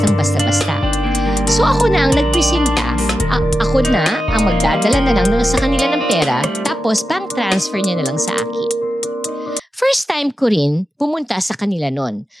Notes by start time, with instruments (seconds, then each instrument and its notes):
Already playing: clean electric guitar D3, harp A#3 C4 D4 A#4 C5 D5, soft synth lead D5
0.07 808-style bass G2, closed hi-hat
0.17 harp C4 C5
0.39 clean electric guitar D4, harp D4 D5, soft synth lead F5, closed hi-hat
0.61 harp D#4 D#5, clean electric guitar D5, snare, closed hi-hat
0.82 808-style bass G1, clean electric guitar D4, harp D4 D5, soft synth lead G5
0.93 closed hi-hat
1.04 clean electric guitar A#3, harp C4 C5
1.15 closed hi-hat
1.25 clean electric guitar G3, harp A#3 A#4
1.37 closed hi-hat
1.47 clean electric guitar D3, harp A#3 A#4, soft synth lead A5, closed hi-hat
1.80 closed hi-hat
1.91 harp C4 C5
2.12 808-style bass A#1, clean electric guitar D4, harp D4 D5, soft synth lead A#5, closed hi-hat
2.33 harp D#4 D#5, clean electric guitar D5, soft synth lead G5, closed hi-hat
2.55 clean electric guitar D4, harp D4 D5, soft synth lead A5
2.66 closed hi-hat
2.77 clean electric guitar A#3, harp C4 C5, snare
2.98 clean electric guitar G3, harp A#3 A#4, open hi-hat
3.09 snare, closed hi-hat
3.20 808-style bass D#1, clean electric guitar D#3, harp A#3 A#4, closed hi-hat
3.42 808-style bass D#1, soft synth lead D5
3.52 808-style bass D#1, closed hi-hat
3.63 harp C4 C5
3.85 harp D4 D5, clean electric guitar D#4, soft synth lead D#5, closed hi-hat
4.06 harp D#4 D#5, clean electric guitar D#5, snare, closed hi-hat
4.28 808-style bass D#1, harp D4 D5, clean electric guitar D#4, soft synth lead F5
4.39 closed hi-hat
4.49 clean electric guitar A#3, harp C4 C5
4.60 closed hi-hat
4.70 clean electric guitar G3, harp A#3 A#4
4.82 closed hi-hat
4.92 808-style bass F1, clean electric guitar F3, harp A#3 A#4, soft synth lead G5, closed hi-hat
5.25 808-style bass D#1, closed hi-hat
5.36 harp C4 C5
5.57 808-style bass F1, clean electric guitar C4, harp D4 D5, soft synth lead F5, cross-stick, closed hi-hat
5.79 harp D#4 D#5, clean electric guitar F4, closed hi-hat
6.00 clean electric guitar C4, harp D4 D5
6.11 closed hi-hat
6.22 clean electric guitar A3, harp C4 C5, snare
6.43 clean electric guitar G3, harp A3 A4, cross-stick, closed hi-hat
6.55 closed hi-hat
6.65 harp A#3 A#4, closed hi-hat
6.98 closed hi-hat
7.08 harp C4 C5
7.30 harp D4 D5, closed hi-hat
7.52 snare, closed hi-hat
7.73 harp D4 D5
7.84 closed hi-hat
7.95 harp C4 C5
8.06 closed hi-hat
8.16 harp A#3 A#4
8.28 closed hi-hat
8.38 harp A#3 A#4, closed hi-hat
8.71 closed hi-hat
8.81 harp C4 C5
9.03 harp D4 D5, closed hi-hat
9.24 harp D#4 D#5, closed hi-hat
9.46 harp D4 D5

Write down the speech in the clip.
ng basta-basta. So ako na ang nagpresenta, a- ako na ang magdadala na lang ng, sa kanila ng pera, tapos bank transfer niya na lang sa akin. First time ko rin pumunta sa kanila nun.